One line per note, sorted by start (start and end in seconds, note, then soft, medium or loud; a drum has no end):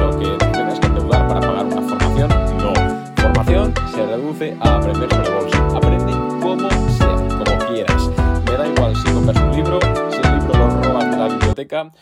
0.00 0.32 D2 loud
0.00 1.11 E3 medium
0.00 3.15 A3 medium
0.00 0.37 D4 medium
0.00 1.11 D4 medium
0.00 0.37 E4 medium
0.00 0.37 F#4 medium
0.00 1.11 F#4 medium
0.00 0.37 A4 loud
0.00 0.43 D5 loud
0.12 shaker medium
0.24 high agogo medium
0.24 shaker medium
0.40 0.51 A1 medium
0.40 0.80 D4 medium
0.40 0.80 E4 medium
0.40 0.80 F#4 medium
0.40 0.80 A4 medium
0.40 0.54 E5 medium
0.40 finger snap medium
0.40 cross-stick loud
0.40 shaker medium
0.54 1.08 F#5 loud
0.54 shaker medium
0.70 shaker medium
0.83 1.07 D2 loud
0.83 1.10 D4 medium
0.83 1.10 E4 medium
0.83 1.10 F#4 medium
0.83 1.10 A4 medium
0.83 finger snap medium
0.83 kick loud
0.83 cross-stick medium
0.83 clap medium
0.83 high agogo medium
0.99 shaker medium
1.11 1.49 B1 loud
1.11 2.00 D3 medium
1.11 1.95 B3 loud
1.11 2.00 B3 medium
1.11 1.95 D4 medium
1.11 3.16 F#4 medium
1.11 1.95 F#4 medium
1.11 1.95 A4 loud
1.11 1.43 F#5 loud
1.11 kick medium
1.11 shaker medium
1.29 shaker medium
1.41 1.97 D5 medium
1.41 high agogo medium
1.41 shaker soft
1.59 shaker soft
1.71 low woodblock medium
1.71 shaker medium
1.88 high agogo medium
1.88 shaker soft
2.00 2.24 F#1 loud
2.00 3.17 C#3 medium
2.00 3.17 F#3 medium
2.00 2.19 A3 medium
2.00 2.19 C#4 medium
2.00 2.19 F#4 medium
2.00 2.19 A4 medium
2.00 clap medium
2.00 open hi-hat medium
2.17 mid tom medium
2.17 shaker medium
2.30 2.67 F#1 loud
2.30 2.72 A3 medium
2.30 2.72 C#4 medium
2.30 2.72 F#4 medium
2.30 2.73 A4 loud
2.30 2.78 E5 loud
2.30 kick loud
2.30 high agogo medium
2.30 shaker medium
2.47 shaker medium
2.59 high agogo medium
2.59 shaker medium
2.75 2.86 F#1 medium
2.75 2.91 A3 medium
2.75 2.91 C#4 medium
2.75 2.91 F#4 medium
2.75 2.91 A4 medium
2.75 3.16 F#5 loud
2.75 finger snap medium
2.75 cross-stick loud
2.75 shaker medium
2.89 shaker medium
3.05 shaker soft
3.18 3.42 E1 loud
3.18 5.80 E3 medium
3.18 4.63 G3 medium
3.18 3.37 B3 medium
3.18 4.63 B3 medium
3.18 3.37 E4 medium
3.18 4.63 G4 medium
3.18 3.37 G4 medium
3.18 3.37 B4 medium
3.18 4.32 G5 loud
3.18 kick loud
3.18 clap medium
3.18 high agogo medium
3.18 shaker medium
3.34 finger snap medium
3.34 cross-stick loud
3.34 mid tom loud
3.34 shaker medium
3.46 3.85 E1 loud
3.46 3.66 B3 medium
3.46 3.66 E4 medium
3.46 3.66 G4 medium
3.46 3.66 B4 loud
3.46 kick loud
3.46 shaker medium
3.64 shaker medium
3.76 finger snap medium
3.76 cross-stick medium
3.76 high agogo medium
3.76 shaker soft
3.93 4.06 B3 medium
3.93 4.06 E4 medium
3.93 4.06 G4 medium
3.93 4.06 B4 medium
3.93 shaker soft
4.64 5.02 D2 loud
4.64 7.86 A3 medium
4.64 5.07 D4 medium
4.64 5.82 D4 medium
4.64 5.07 E4 medium
4.64 5.07 F#4 medium
4.64 5.82 F#4 medium
4.64 5.08 A4 loud
4.64 5.14 D5 loud
4.64 kick loud
4.64 high agogo medium
4.64 shaker medium
4.82 shaker medium
4.94 high agogo medium
4.94 shaker medium
5.10 5.21 A1 medium
5.10 5.50 D4 medium
5.10 5.50 E4 medium
5.10 5.50 F#4 medium
5.10 5.51 A4 medium
5.10 5.25 E5 loud
5.10 finger snap medium
5.10 cross-stick loud
5.10 shaker medium
5.24 5.55 D5 loud
5.24 shaker medium
5.41 shaker medium
5.53 5.77 D2 loud
5.53 5.81 D4 medium
5.53 5.81 E4 medium
5.53 5.81 F#4 medium
5.53 5.81 A4 medium
5.53 6.68 B4 medium
5.53 finger snap medium
5.53 kick loud
5.53 cross-stick medium
5.53 clap medium
5.53 high agogo medium
5.70 shaker medium
5.82 6.20 B1 loud
5.82 6.70 D3 medium
5.82 6.65 B3 medium
5.82 6.70 B3 medium
5.82 6.65 D4 medium
5.82 6.65 F#4 medium
5.82 7.87 F#4 loud
5.82 6.65 A4 loud
5.82 kick loud
5.82 shaker medium
5.99 shaker medium
6.11 high agogo medium
6.11 shaker soft
6.30 shaker medium
6.41 low woodblock medium
6.41 shaker medium
6.59 high agogo medium
6.59 shaker medium
6.71 6.95 F#1 loud
6.71 7.88 C#3 medium
6.71 7.88 F#3 medium
6.71 6.90 A3 medium
6.71 6.90 C#4 medium
6.71 6.90 F#4 medium
6.71 6.90 A4 medium
6.71 clap medium
6.71 open hi-hat medium
6.88 mid tom medium
6.88 shaker medium
7.00 7.38 F#1 loud
7.00 7.43 A3 medium
7.00 7.43 C#4 medium
7.00 7.43 F#4 medium
7.00 7.43 A4 loud
7.00 7.49 C#5 loud
7.00 kick loud
7.00 high agogo medium
7.00 shaker medium
7.17 shaker medium
7.30 high agogo medium
7.30 shaker medium
7.46 7.57 F#1 medium
7.46 7.61 A3 medium
7.46 7.62 C#4 medium
7.46 7.62 F#4 medium
7.46 7.62 A4 medium
7.46 7.60 E5 loud
7.46 finger snap medium
7.46 cross-stick loud
7.46 shaker medium
7.60 7.90 C#5 loud
7.60 shaker medium
7.76 shaker medium
7.88 8.12 E1 loud
7.88 10.51 E3 medium
7.88 9.34 G3 medium
7.88 8.07 B3 medium
7.88 9.34 B3 medium
7.88 8.07 E4 medium
7.88 9.34 G4 medium
7.88 8.08 G4 medium
7.88 8.08 B4 medium
7.88 9.03 B4 medium
7.88 kick loud
7.88 clap medium
7.88 high agogo medium
8.05 shaker medium
8.17 8.55 E1 loud
8.17 8.37 B3 loud
8.17 8.37 E4 medium
8.17 8.37 G4 medium
8.17 8.37 B4 loud
8.17 kick medium
8.17 shaker medium
8.35 shaker medium
8.47 finger snap medium
8.47 cross-stick medium
8.47 high agogo medium
8.47 shaker soft
8.64 8.79 B3 medium
8.64 8.79 E4 medium
8.64 8.79 G4 medium
8.64 8.79 B4 medium
8.64 shaker soft
8.76 9.01 A1 loud
8.76 finger snap medium
8.76 cross-stick loud
8.76 low woodblock medium
8.76 shaker medium
8.94 high agogo medium
8.94 shaker soft
9.06 9.30 G1 medium
9.06 9.25 B3 medium
9.06 9.25 E4 medium
9.06 9.25 G4 medium
9.06 9.25 B4 medium
9.06 clap medium
9.06 open hi-hat medium
9.23 mid tom medium
9.23 shaker medium
9.36 9.73 D2 loud
9.36 11.53 A3 medium
9.36 9.78 D4 loud
9.36 10.52 D4 medium
9.36 9.78 E4 medium
9.36 9.78 F#4 medium
9.36 11.53 F#4 medium
9.36 9.78 A4 loud
9.36 9.82 E5 loud
9.36 kick loud
9.36 high agogo medium
9.36 shaker medium
9.53 shaker medium
9.65 high agogo medium
9.65 shaker medium
9.81 9.92 A1 medium
9.81 10.21 D4 medium
9.81 10.21 E4 medium
9.81 10.21 F#4 medium
9.81 10.21 A4 medium
9.81 9.96 E5 medium
9.81 finger snap medium
9.81 cross-stick loud
9.81 shaker medium
9.95 10.11 D5 medium
9.95 shaker medium
10.11 10.18 E5 loud
10.11 shaker medium
10.24 10.48 D2 loud
10.24 10.52 D4 medium
10.24 10.52 E4 medium
10.24 10.52 F#4 medium
10.24 10.52 A4 medium
10.24 10.55 F#5 loud
10.24 finger snap medium
10.24 kick loud
10.24 cross-stick medium
10.24 clap medium
10.24 high agogo medium
10.40 shaker medium
10.53 10.91 B1 loud
10.53 11.41 D3 medium
10.53 11.36 B3 medium
10.53 11.41 B3 medium
10.53 11.36 D4 medium
10.53 11.36 F#4 medium
10.53 11.36 A4 loud
10.53 10.84 D5 medium
10.53 kick loud
10.53 shaker medium
10.70 shaker medium
10.82 11.01 E5 loud
10.82 high agogo medium
10.82 shaker soft
11.00 11.39 F#5 loud
11.00 shaker soft
11.12 low woodblock medium
11.12 shaker medium
11.29 high agogo medium
11.29 shaker soft
11.41 11.53 F#1 loud
11.41 11.53 C#3 medium
11.41 11.53 F#3 medium
11.41 11.53 A3 medium
11.41 11.53 C#4 medium
11.41 11.53 F#4 medium
11.41 11.53 A4 medium
11.41 clap medium
11.41 open hi-hat medium